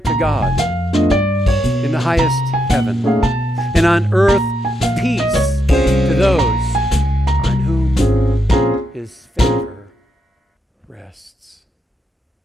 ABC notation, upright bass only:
X:1
M:4/4
L:1/8
Q:"Swing" 1/4=114
K:Bbm
V:1 name="Upright bass" clef=bass
(3B,,, A,,, F,,, F,,2 =G,,2 =B,,2 | C,2 B,,2 _C,2 A,,2 | B,,2 B,,,2 D,,2 C,,2 | B,,,2 D,,2 C,,2 A,,,2 |
B,,, z2 B,,, z4 |]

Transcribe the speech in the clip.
to God in the highest heaven, and on earth peace to those on whom his favor rests.